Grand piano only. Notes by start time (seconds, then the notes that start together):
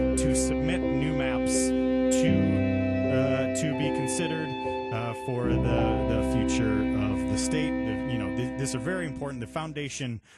Already playing: C2
0.13 G4 C5
0.82 E4 G4 C5
1.54 G4 C5
2.28 G2
3.04 G4 C5
3.83 E4 G4 C5
4.65 G4 C5
5.43 C2
5.51 C3
5.58 E4
5.65 G4
5.72 C5
5.78 G5